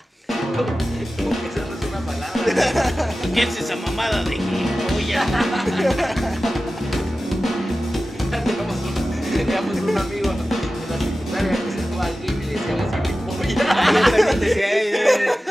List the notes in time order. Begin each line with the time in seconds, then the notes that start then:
0.29 snare
0.42 high tom
0.54 mid tom
0.68 floor tom
0.80 D#2, kick, closed hi-hat
0.93 closed hi-hat
1.05 closed hi-hat
1.18 G2, kick, closed hi-hat
1.31 D#2, snare
1.56 D#3, kick, closed hi-hat
1.70 closed hi-hat
1.82 muted fingered electric bass stroke, kick, closed hi-hat
1.94 D#2, closed hi-hat
2.08 closed hi-hat
2.22 closed hi-hat
2.35 snare
2.46 F#2, closed hi-hat
2.58 C2, closed hi-hat
2.72 C#2, snare, closed hi-hat
2.84 D#2, kick, closed hi-hat
3.10 snare, closed hi-hat
3.23 F#2, kick, closed hi-hat
3.35 D#2, snare
3.50 closed hi-hat
3.61 D#3, open hi-hat
3.75 closed hi-hat
3.87 kick, closed hi-hat
4.00 muted fingered electric bass stroke, closed hi-hat
4.12 D#2, kick, closed hi-hat
4.26 kick, closed hi-hat
4.38 F#2, snare
4.53 snare
4.63 C#2, snare
4.78 snare
4.88 D#2 G3 A#3 C#4 F#4, kick, crash, muted conga, low conga
5.03 closed hi-hat
5.14 F#3 A#3 C#4 F#4, snare, closed hi-hat
5.20 G3
5.28 C#2, kick, closed hi-hat, high conga
5.40 snare
5.53 muted conga, high conga
5.65 F#2, closed hi-hat, low conga
5.79 closed hi-hat
5.90 kick, closed hi-hat, muted conga
6.04 muted conga
6.16 D#2, kick, closed hi-hat, high conga
6.30 closed hi-hat
6.41 snare, high conga
6.55 D#3, kick, closed hi-hat
6.66 open hi-hat, low conga
6.81 C#2, snare, closed hi-hat
6.92 D#2 G3 A#3 C#4 F#4, kick, closed hi-hat, muted conga, low conga
7.06 closed hi-hat, muted conga
7.18 G3 A#3 C#4 D#4, closed hi-hat
7.25 F#4
7.31 F#2, kick, closed hi-hat, high conga
7.44 snare
7.57 high conga
7.68 D#2, closed hi-hat, low conga
7.83 closed hi-hat
7.94 kick, closed hi-hat, muted conga
8.08 closed hi-hat, muted conga
8.19 C#2, kick, closed hi-hat, high conga
8.33 closed hi-hat
8.44 snare, high conga
8.58 A#1, closed hi-hat, muted conga
8.70 C2, open hi-hat, low conga
8.84 C#2, closed hi-hat
8.96 D#2 G3 A#3 C#4 F#4, kick, closed hi-hat, muted conga, low conga
9.10 closed hi-hat, muted conga
9.22 G3 A#3 C#4 F#4, snare, closed hi-hat
9.35 C#2, kick, closed hi-hat, high conga
9.48 snare
9.61 closed hi-hat, muted conga, high conga
9.73 F#2, closed hi-hat, low conga
9.87 closed hi-hat
9.98 kick, closed hi-hat
10.12 closed hi-hat, muted conga
10.24 D#2, kick, closed hi-hat, high conga
10.38 closed hi-hat
10.50 snare, high conga
10.63 D#3, kick
10.74 open hi-hat, low conga
10.89 C#2, snare, closed hi-hat
11.00 D#2 G3 A#3 C#4 D#4, kick, closed hi-hat, muted conga, low conga
11.14 closed hi-hat, muted conga
11.26 G3 A#3 C#4 F#4, snare, closed hi-hat
11.39 F#2, kick, closed hi-hat, high conga
11.52 snare, muted conga
11.66 closed hi-hat, muted conga, high conga
11.77 D#2, closed hi-hat, low conga
11.91 closed hi-hat
12.03 kick, closed hi-hat, muted conga
12.17 muted conga
12.28 C#2, kick, closed hi-hat, high conga
12.42 closed hi-hat
12.55 snare, high conga
12.67 A#1, high tom, muted conga
12.79 C2, mid tom, high conga, low conga
12.93 C#2, floor tom
13.04 D#2 G3 A#3 C#4 F#4, kick, closed hi-hat, low conga
13.19 closed hi-hat, muted conga
13.29 F#3 A#3 C#4 F#4, snare, closed hi-hat
13.36 G3
13.44 C#2, kick, closed hi-hat, high conga
13.56 snare, muted conga
13.69 closed hi-hat, muted conga, high conga
13.80 F#2, closed hi-hat, low conga
13.95 closed hi-hat
14.06 kick, closed hi-hat, muted conga
14.20 closed hi-hat
14.31 D#2, kick, closed hi-hat, high conga
14.46 closed hi-hat